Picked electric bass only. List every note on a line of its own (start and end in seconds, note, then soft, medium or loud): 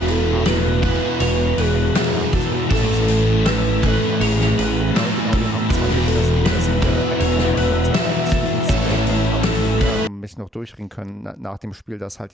0.00 0.98 E1 medium
1.20 1.52 E1 loud
1.57 1.89 E1 medium
2.71 3.97 A1 medium
4.20 4.52 A1 loud
4.58 4.89 A1 medium
5.70 6.97 E1 medium
7.20 7.51 E1 loud
7.57 7.88 E1 medium
8.69 9.96 A1 medium